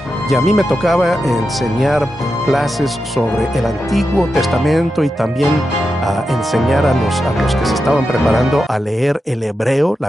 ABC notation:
X:1
M:4/4
L:1/16
Q:1/4=111
K:Fm
V:1 name="Violin section"
c'4 a2 c'2 b2 g2 a4 | c'2 e2 f4 a2 e2 =e4 | [fac']2 z6 [fac']2 [fac']2 z4 | c8 e8 |]
V:2 name="Clarinet"
z16 | z16 | z4 c2 e2 f2 e2 f4 | z16 |]
V:3 name="String section"
[CEA]8 [CFA]8 | [DFB]8 [CFA]4 [C=EG]4 | [CFA]2 z6 [CFA]2 [CFA]2 z4 | [CFA]6 [CFA]2 [C_GA]2 z2 [CGA]2 z2 |]
V:4 name="Bandoneon"
z16 | z16 | z12 z2 [E,E]2- | [E,E]2 [F,F] [G,G] [A,A] [B,B] [A,A] [G,G] [_G,_G] [F,F] [E,E] [G,G] [E,E] [F,F] [G,G] [F,F] |]
V:5 name="Grand piano" clef=bass
[A,,,A,,C,E,A,E]8 [A,,,A,,C,F,A,F]8 | [B,,,B,,D,F,B,F]8 [C,,C,F,A,F]4 [C,,C,=E,G,=E]4 | [A,,C,F,]2 z6 [A,,C,F,]2 [A,,C,F,]2 z4 | [F,,C,F,A,F]6 [C,,C,F,A,F]2 [E,,C,E,_G,A,E]2 z2 [E,,C,E,G,A,E]2 z2 |]
V:6 name="Double bass" clef=bass
A,,,8 A,,,8 | B,,,8 C,,4 C,,4 | F,,2 z6 F,,2 F,,2 z4 | F,,6 C,,2 E,,2 z2 E,,2 z2 |]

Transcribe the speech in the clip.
y a mí me tocaba enseñar clases sobre el Antiguo Testamento y también a enseñar a los, a los que se estaban preparando a leer el hebreo, la